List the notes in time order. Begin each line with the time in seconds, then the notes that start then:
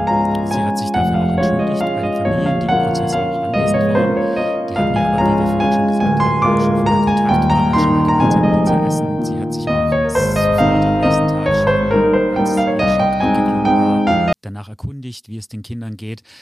Already playing: C#1 C#2 F5 G#5
0.07 G#3 C#4 F4 A#5
0.51 G#3 C#4 F4 G#5
0.94 F1 F2 F#5
1.14 F5
1.38 G#3 C#4 F4 C#5
1.59 D#5
1.81 G#3 C#4 F4 F5
2.03 D#5
2.25 A#0 A#1 C#5
2.46 F5
2.69 A#3 C#4 F4 F#5
3.13 A#3 C#4 F4 F5
3.54 C#1 C#2 D#5
3.74 C#5
3.95 A#3 C#4 F4 C5
4.17 C#5
4.36 A#3 C#4 F4 D#5
4.76 C#1 C#2 F5
4.96 G#5
5.18 G#3 C#4 F4 A#5
5.60 G#3 C#4 F4 G#5
6.00 D1 D2 G#5
6.20 C6
6.42 G#3 A#3 F4 D6
6.86 G#3 A#3 F4 A#5
7.07 G#5
7.29 D#1 D#2 G5
7.50 A#5
7.73 D#3 A#3 D#4 C6
8.08 A#5
8.20 F1 F2 C3 G#3 D#4 G#5
8.43 D#5
8.67 D#3 A#3 D#4 G5
9.18 A#2
9.67 D#2 D#5
9.92 C#5
10.04 A#4
10.15 G#1 C5
10.36 D#5
10.58 D#3 C4 D#4 F5
11.03 D#3 C4 D#4 D#5
11.46 G#1 C#5
11.67 C5
11.91 G3 A#3 D#4 A#4
12.13 C5
12.36 G3 A#3 D#4 G5
12.57 F5
12.67 C#5
12.79 C2 D#5
12.99 G5
13.20 G#3 C4 D#4 G#5
13.65 G#3 C4 D#4 G5
14.07 F2 F5
14.28 D#5